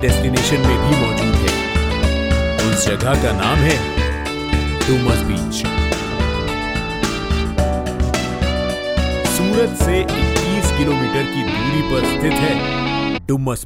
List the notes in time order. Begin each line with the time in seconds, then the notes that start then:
Already playing: G2 G3 B3 D4 G4 B4
0.08 G1 G3 B3 D4 B4 D5, kick, closed hi-hat
0.36 G1 B4, snare, closed hi-hat, tambourine, cowbell
0.63 A1 A2 G3 A3 C#4 E4 A4, kick, closed hi-hat
0.92 C#5, closed hi-hat, cowbell
1.20 A4, closed hi-hat, cowbell
1.34 G4, kick
1.48 A4, snare, closed hi-hat, tambourine, cowbell
1.75 A1, kick, closed hi-hat
1.89 B4, closed hi-hat
2.03 C#5, kick, closed hi-hat, cowbell
2.31 A1, kick, closed hi-hat
2.58 A1, snare, cowbell
2.72 high tom
2.86 A1, mid tom, cowbell
3.00 floor tom
3.13 D2 D3 A3 D4 F#4 A4 D5, kick, crash
3.28 closed hi-hat
3.42 D2 A4, closed hi-hat
3.56 kick, closed hi-hat
3.69 D2, snare
3.83 closed hi-hat
3.97 D2 B4, kick, closed hi-hat
4.11 closed hi-hat
4.25 A4, closed hi-hat
4.39 closed hi-hat
4.53 D2, kick, closed hi-hat
4.67 closed hi-hat
4.80 D2 G4, snare
4.95 closed hi-hat
5.07 A1 A2 A3 E4 G4 D5, kick, closed hi-hat
5.23 closed hi-hat
5.36 closed hi-hat
5.50 closed hi-hat
5.64 A1 A4, closed hi-hat
5.78 kick, closed hi-hat
5.92 A1, snare
6.06 closed hi-hat
6.20 A1 B4, kick, closed hi-hat
6.34 closed hi-hat
6.47 A4, closed hi-hat
6.61 closed hi-hat
6.75 A1, closed hi-hat
6.89 closed hi-hat
7.03 A1 G4, snare
7.17 closed hi-hat
7.30 A1, kick, closed hi-hat
7.45 closed hi-hat
7.57 B1 B2 B3 D4 F#4 D5, kick, closed hi-hat, cowbell
7.72 closed hi-hat
7.86 B1, closed hi-hat, cowbell
8.00 kick, closed hi-hat
8.14 B1 E5, snare, cowbell
8.28 closed hi-hat
8.42 B1 D5, kick, closed hi-hat
8.56 closed hi-hat
8.69 closed hi-hat, cowbell
8.83 closed hi-hat
8.97 B1 C#5, kick, closed hi-hat
9.11 closed hi-hat
9.24 B1 B3 D4 F#4 B4 D5, snare, cowbell
9.39 closed hi-hat
9.53 B1, closed hi-hat
9.67 closed hi-hat
9.80 F#1 F#3 A3 C#4 E4 F#4 A4 C#5, kick, closed hi-hat, cowbell
9.94 closed hi-hat
10.08 F#1 A4, closed hi-hat, cowbell
10.22 kick, closed hi-hat
10.36 F#1, snare, cowbell
10.50 closed hi-hat
10.64 F#1 B4, kick, closed hi-hat
10.78 closed hi-hat
10.92 A4
11.48 E4
12.02 C#3 G#3 B3 C#4 E4 G#4 C#5
12.32 C#4
12.59 B3
12.87 C#4
13.15 B3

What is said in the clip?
डेस्टिनेशन में भी मौजूद है। उस जगह का नाम है डुमस बीच। सूरत से 21 किलोमीटर की दूरी पर स्थित है डुमस